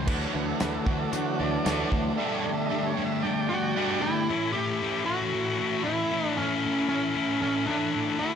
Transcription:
0.06 fingered electric bass D2, distorted electric guitar D3 A3 D4 F#4, tonewheel organ E3 F#3 D4 B4, kick, crash
0.21 tonewheel organ C#5, snare
0.33 fingered electric bass D2, distorted electric guitar D3 A3, tonewheel organ B4
0.48 tonewheel organ A4
0.60 fingered electric bass D2, distorted electric guitar D3 A3 D4 F#4, tonewheel organ B4, snare, closed hi-hat
0.75 tonewheel organ A4
0.85 fingered electric bass D2, distorted electric guitar D3 A3 D4 F#4, tonewheel organ F#4, kick
0.99 tonewheel organ A4
1.12 fingered electric bass D3, distorted electric guitar D3 A3 D4 F#4, tonewheel organ F#4, closed hi-hat
1.39 fingered electric bass D2, distorted electric guitar D3 A3, tonewheel organ D5
1.66 fingered electric bass D2, distorted electric guitar D3 A3 D4 F#4, snare, closed hi-hat
1.91 fingered electric bass D2, distorted electric guitar D3 A3 D4 F#4, kick
2.15 distorted electric guitar G2 D3 G4, tonewheel organ G3 A3 D4 E5
2.19 distorted electric guitar G3 A3 D4
2.35 tonewheel organ C#5
2.44 distorted electric guitar G2 D3 G3 A3
2.54 tonewheel organ E5
2.65 tonewheel organ D#5
2.70 distorted electric guitar G2 D3 G3 A3 D4 G4, tonewheel organ E5
2.86 tonewheel organ C#5
2.97 distorted electric guitar G2 D3 G3 A3 D4 G4
3.05 tonewheel organ E5
3.22 distorted electric guitar G2 D3 G3 A3 D4 G4, tonewheel organ D5 G5
3.49 distorted electric guitar G2 D3 G3 A3, lead electric guitar F#4
3.76 distorted electric guitar G2 D3 G3 A3 D4 G4
4.02 distorted electric guitar G2 D3 G3 A3 D4 G4, lead electric guitar E4
4.30 distorted electric guitar A2 E3 A3 C#4 E4, tonewheel organ A3 E4 A4 C#5
4.53 distorted electric guitar A2 E3 A3 C#4, lead electric guitar G4
4.57 distorted electric guitar E4
4.82 distorted electric guitar A2 E3 A3 C#4 E4
5.06 distorted electric guitar A2 E3 A3 C#4 E4, lead electric guitar F#4
5.33 distorted electric guitar A2 E3 A3 C#4 E4
5.60 distorted electric guitar A2 E3 A3 C#4 E4
5.84 distorted electric guitar A2 E3 A3 C#4 E4, lead electric guitar E4
6.11 distorted electric guitar A2 E3 A3 C#4 E4
6.28 lead electric guitar D4
6.37 distorted electric guitar A2 E3 A3 C#4 E4, lead electric guitar C#4
6.64 distorted electric guitar A2 E3 A3 C#4 E4
6.89 distorted electric guitar A2 E3 A3 C#4 E4, lead electric guitar C#4
7.15 distorted electric guitar A2 E3 A3 C#4 E4
7.42 distorted electric guitar A2 E3 A3 C#4 E4, lead electric guitar C#4
7.67 distorted electric guitar A2 E3 A3 C#4 E4, lead electric guitar D4
7.95 distorted electric guitar A2 E3 A3 C#4 E4
8.19 distorted electric guitar D3 A3 D4 F#4, tonewheel organ A3 D4 F#4 A4, lead electric guitar E4

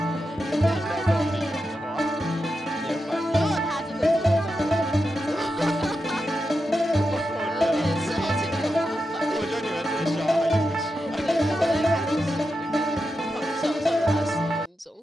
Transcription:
Already playing: tanpura A2 E3 A3, sitar D4 A4
0.15 sitar A4, tabla te
0.26 tabla te
0.38 sitar C4, tabla ke
0.49 sitar D4, tabla te
0.54 tanpura A3
0.61 sitar E4, tabla tin, tabla ge
0.75 sitar F#4
0.84 sitar G4, tabla na
0.97 sitar F#4
1.06 tanpura A3, sitar E4, tabla na, tabla ge
1.19 sitar D4
1.30 tabla ge
1.41 sitar C4
1.52 sitar B3, tabla tin
1.63 tanpura A2, sitar A3
1.75 tabla na
1.98 sitar D4 A4, tabla na
2.20 tanpura E3, sitar C4 A4, tabla ke
2.43 sitar B3, tabla tin
2.66 sitar C4 A4, tabla na
2.77 tanpura A3
2.89 sitar D4 A4, tabla te
3.11 sitar E4 A4, tabla te
3.34 tanpura E3, sitar D4, tabla tin, tabla ge
3.46 sitar A4
3.57 sitar A4, tabla na
3.68 sitar A4
3.80 sitar A4, tabla te
3.90 tanpura A3, sitar A4, tabla te
4.02 sitar E4, tabla ke
4.14 sitar F#4, tabla te
4.24 sitar E4, tabla tin, tabla ge
4.36 sitar G4
4.46 tanpura A3, sitar F#4, tabla na
4.59 sitar D4, tabla ke
4.71 sitar E4, tabla na, tabla ge
4.82 sitar C4
4.93 sitar D4, tabla ge
5.01 tanpura A2, sitar B3
5.16 sitar C4, tabla tin
5.27 sitar D4
5.38 sitar A4, tabla na
5.48 sitar A4
5.57 tanpura E3, sitar D4, tabla na
5.71 sitar A4
5.83 sitar C4, tabla ke
5.94 sitar A4
6.04 sitar B3, tabla tin
6.12 tanpura A3, sitar A4
6.27 sitar C4, tabla na
6.39 sitar A4
6.50 sitar D4, tabla te
6.68 tanpura A3, sitar E4
6.73 tabla te
6.84 sitar A4
6.93 sitar D4, tabla tin, tabla ge
7.06 sitar A4
7.16 sitar A4, tabla na
7.23 tanpura A2
7.28 sitar A4
7.40 sitar A4, tabla na
7.51 sitar A4
7.61 sitar E4, tabla ke
7.72 sitar D4
7.78 tanpura E3
7.84 sitar C4, tabla tin, tabla ge
7.95 sitar B3
8.07 sitar A3, tabla na
8.18 sitar G3, tabla ke
8.29 tanpura A3, sitar B3, tabla na, tabla ge
8.40 sitar A4
8.52 sitar C4, tabla ge
8.63 sitar D4
8.74 sitar E4, tabla tin
8.86 tanpura A3, sitar A4
8.97 sitar A4, tabla na
9.09 sitar A4
9.19 sitar D4, tabla na
9.32 sitar A4
9.41 tanpura A2, sitar C4, tabla ke
9.52 sitar A4
9.63 sitar B3, tabla tin
9.75 sitar A4
9.84 sitar C4, tabla na
9.96 tanpura E3, sitar A4
10.05 sitar D4, tabla te
10.19 sitar A4
10.28 sitar E4, tabla te
10.41 sitar A4
10.50 tanpura A3, sitar D4, tabla tin, tabla ge
10.63 sitar A4
10.74 sitar A4, tabla na
10.86 sitar A4
10.96 sitar A4, tabla te
11.06 tanpura A3, sitar A4, tabla te
11.17 sitar C4, tabla ke
11.28 sitar E4, tabla te
11.39 sitar D4, tabla tin, tabla ge
11.50 sitar F#4
11.60 tanpura A2, sitar E4, tabla na
11.73 sitar D4, tabla ke
11.83 sitar E4, tabla na, tabla ge
11.95 sitar C4
12.07 sitar D4, tabla te
12.16 tanpura E3, sitar B3, tabla ge
12.27 sitar C4, tabla tin
12.39 sitar D4
12.51 sitar A4, tabla na
12.62 sitar A4
12.69 tanpura A3
12.73 sitar D4, tabla na
12.84 sitar A4
12.96 sitar C4, tabla ke
13.07 sitar A4
13.19 sitar B3, tabla tin
13.24 tanpura A3
13.41 sitar C4, tabla na
13.50 sitar A4
13.63 sitar D4, tabla te
13.73 sitar A4
13.79 tanpura A2
13.85 sitar E4, tabla te
13.95 sitar A4
14.07 sitar D4, tabla tin, tabla ge
14.17 sitar A4
14.28 sitar A4, tabla na
14.33 tanpura E3
14.39 sitar A4
14.50 sitar A4, tabla na
14.61 sitar A4

